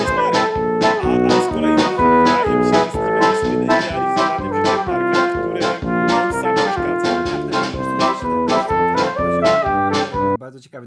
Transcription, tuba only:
0, 0, Header, 1, 2, 480
1, 0, Start_track
1, 0, Key_signature, 0, "minor"
1, 0, Tempo, 479616
1, 75, Time_signature, 2, 2, 24, 8
1, 3909, Key_signature, 0, "major"
1, 10367, End_track
2, 0, Start_track
2, 0, Title_t, "Tuba"
2, 0, Program_c, 0, 58
2, 75, Note_on_c, 0, 33, 89
2, 389, Note_off_c, 0, 33, 0
2, 554, Note_on_c, 0, 34, 78
2, 868, Note_off_c, 0, 34, 0
2, 1035, Note_on_c, 0, 35, 106
2, 1348, Note_off_c, 0, 35, 0
2, 1507, Note_on_c, 0, 39, 91
2, 1820, Note_off_c, 0, 39, 0
2, 1988, Note_on_c, 0, 40, 113
2, 2299, Note_off_c, 0, 40, 0
2, 2466, Note_on_c, 0, 35, 100
2, 2776, Note_off_c, 0, 35, 0
2, 2940, Note_on_c, 0, 33, 115
2, 3254, Note_off_c, 0, 33, 0
2, 3428, Note_on_c, 0, 35, 87
2, 3742, Note_off_c, 0, 35, 0
2, 3901, Note_on_c, 0, 36, 73
2, 4218, Note_off_c, 0, 36, 0
2, 4383, Note_on_c, 0, 43, 77
2, 4699, Note_off_c, 0, 43, 0
2, 4873, Note_on_c, 0, 36, 84
2, 5186, Note_off_c, 0, 36, 0
2, 5342, Note_on_c, 0, 33, 88
2, 5657, Note_off_c, 0, 33, 0
2, 5821, Note_on_c, 0, 34, 96
2, 6135, Note_off_c, 0, 34, 0
2, 6303, Note_on_c, 0, 36, 79
2, 6616, Note_off_c, 0, 36, 0
2, 6778, Note_on_c, 0, 29, 85
2, 6951, Note_off_c, 0, 29, 0
2, 7037, Note_on_c, 0, 40, 70
2, 7240, Note_off_c, 0, 40, 0
2, 7252, Note_on_c, 0, 38, 76
2, 7494, Note_off_c, 0, 38, 0
2, 7524, Note_on_c, 0, 36, 72
2, 7726, Note_off_c, 0, 36, 0
2, 7739, Note_on_c, 0, 36, 91
2, 8058, Note_off_c, 0, 36, 0
2, 8223, Note_on_c, 0, 40, 82
2, 8542, Note_off_c, 0, 40, 0
2, 8708, Note_on_c, 0, 41, 77
2, 9024, Note_off_c, 0, 41, 0
2, 9192, Note_on_c, 0, 41, 86
2, 9505, Note_off_c, 0, 41, 0
2, 9669, Note_on_c, 0, 43, 95
2, 9982, Note_off_c, 0, 43, 0
2, 10151, Note_on_c, 0, 43, 90
2, 10367, Note_off_c, 0, 43, 0
2, 10367, End_track
0, 0, End_of_file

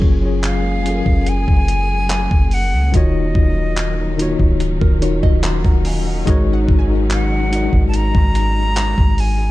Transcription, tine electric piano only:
0, 0, Header, 1, 2, 480
1, 0, Start_track
1, 0, Key_signature, -6, "minor"
1, 0, Tempo, 833333
1, 1692, Time_signature, 4, 2, 24, 8
1, 5477, End_track
2, 0, Start_track
2, 0, Title_t, "Tine electric piano"
2, 0, Program_c, 0, 4
2, 0, Control_c, 0, 64, 127
2, 0, Note_on_c, 0, 54, 121
2, 0, Note_on_c, 0, 61, 105
2, 0, Note_on_c, 0, 65, 110
2, 0, Note_on_c, 0, 68, 111
2, 0, Note_on_c, 0, 70, 127
2, 65, Note_off_c, 0, 54, 0
2, 69, Note_off_c, 0, 61, 0
2, 72, Note_off_c, 0, 65, 0
2, 76, Note_off_c, 0, 68, 0
2, 79, Note_off_c, 0, 70, 0
2, 121, Note_on_c, 0, 54, 69
2, 128, Note_on_c, 0, 61, 64
2, 135, Note_on_c, 0, 65, 66
2, 143, Note_on_c, 0, 68, 67
2, 150, Note_on_c, 0, 73, 81
2, 426, Note_off_c, 0, 54, 0
2, 429, Note_off_c, 0, 61, 0
2, 433, Note_off_c, 0, 65, 0
2, 436, Note_off_c, 0, 68, 0
2, 440, Note_off_c, 0, 73, 0
2, 483, Note_on_c, 0, 54, 77
2, 490, Note_on_c, 0, 61, 70
2, 497, Note_on_c, 0, 65, 67
2, 503, Note_on_c, 0, 68, 69
2, 511, Note_on_c, 0, 69, 68
2, 539, Note_off_c, 0, 69, 0
2, 549, Note_on_c, 0, 70, 86
2, 1285, Note_off_c, 0, 54, 0
2, 1289, Note_off_c, 0, 61, 0
2, 1292, Note_off_c, 0, 65, 0
2, 1296, Note_off_c, 0, 68, 0
2, 1318, Note_off_c, 0, 70, 0
2, 1682, Note_on_c, 0, 51, 106
2, 1689, Note_on_c, 0, 63, 93
2, 1696, Note_on_c, 0, 65, 92
2, 1700, Control_c, 0, 64, 0
2, 1704, Note_on_c, 0, 66, 93
2, 1711, Note_on_c, 0, 73, 111
2, 1815, Control_c, 0, 64, 127
2, 2286, Note_off_c, 0, 51, 0
2, 2289, Note_off_c, 0, 63, 0
2, 2293, Note_off_c, 0, 65, 0
2, 2296, Note_off_c, 0, 66, 0
2, 2300, Note_off_c, 0, 73, 0
2, 2403, Note_on_c, 0, 51, 97
2, 2410, Note_on_c, 0, 63, 88
2, 2417, Note_on_c, 0, 65, 86
2, 2425, Note_on_c, 0, 66, 85
2, 2431, Note_on_c, 0, 73, 104
2, 2807, Note_off_c, 0, 51, 0
2, 2810, Note_off_c, 0, 63, 0
2, 2814, Note_off_c, 0, 65, 0
2, 2817, Note_off_c, 0, 66, 0
2, 2821, Note_off_c, 0, 73, 0
2, 2882, Note_on_c, 0, 51, 88
2, 2890, Note_on_c, 0, 63, 80
2, 2896, Note_on_c, 0, 65, 86
2, 2904, Note_on_c, 0, 66, 82
2, 2911, Note_on_c, 0, 70, 95
2, 3137, Note_on_c, 0, 82, 77
2, 3138, Note_on_c, 0, 78, 68
2, 3141, Note_on_c, 0, 75, 54
2, 3249, Note_off_c, 0, 78, 0
2, 3251, Note_off_c, 0, 75, 0
2, 3251, Note_off_c, 0, 82, 0
2, 3258, Note_on_c, 0, 82, 74
2, 3261, Note_on_c, 0, 78, 65
2, 3369, Note_off_c, 0, 82, 0
2, 3370, Note_off_c, 0, 78, 0
2, 3378, Note_on_c, 0, 75, 71
2, 3378, Note_on_c, 0, 80, 73
2, 3382, Note_on_c, 0, 77, 61
2, 3485, Note_off_c, 0, 51, 0
2, 3489, Note_off_c, 0, 63, 0
2, 3489, Note_off_c, 0, 80, 0
2, 3491, Note_off_c, 0, 77, 0
2, 3493, Note_off_c, 0, 65, 0
2, 3494, Note_off_c, 0, 75, 0
2, 3496, Note_off_c, 0, 66, 0
2, 3497, Note_on_c, 0, 78, 65
2, 3500, Note_off_c, 0, 70, 0
2, 3501, Note_on_c, 0, 75, 56
2, 3603, Note_on_c, 0, 56, 118
2, 3610, Note_on_c, 0, 63, 112
2, 3617, Note_on_c, 0, 66, 118
2, 3619, Control_c, 0, 64, 0
2, 3624, Note_on_c, 0, 70, 116
2, 3631, Note_on_c, 0, 73, 127
2, 3708, Control_c, 0, 64, 127
2, 3722, Note_off_c, 0, 78, 0
2, 3724, Note_off_c, 0, 75, 0
2, 3906, Note_off_c, 0, 56, 0
2, 3910, Note_off_c, 0, 63, 0
2, 3914, Note_off_c, 0, 66, 0
2, 3917, Note_off_c, 0, 70, 0
2, 3921, Note_off_c, 0, 73, 0
2, 3962, Note_on_c, 0, 56, 68
2, 3969, Note_on_c, 0, 63, 68
2, 3976, Note_on_c, 0, 66, 66
2, 3983, Note_on_c, 0, 70, 67
2, 3990, Note_on_c, 0, 75, 78
2, 4266, Note_off_c, 0, 56, 0
2, 4270, Note_off_c, 0, 63, 0
2, 4273, Note_off_c, 0, 66, 0
2, 4277, Note_off_c, 0, 70, 0
2, 4280, Note_off_c, 0, 75, 0
2, 4322, Note_on_c, 0, 56, 77
2, 4330, Note_on_c, 0, 63, 72
2, 4337, Note_on_c, 0, 66, 72
2, 4344, Note_on_c, 0, 70, 70
2, 4351, Note_on_c, 0, 74, 69
2, 4379, Note_off_c, 0, 74, 0
2, 4389, Note_on_c, 0, 75, 86
2, 5125, Note_off_c, 0, 56, 0
2, 5129, Note_off_c, 0, 63, 0
2, 5132, Note_off_c, 0, 66, 0
2, 5136, Note_off_c, 0, 70, 0
2, 5158, Note_off_c, 0, 75, 0
2, 5477, End_track
0, 0, End_of_file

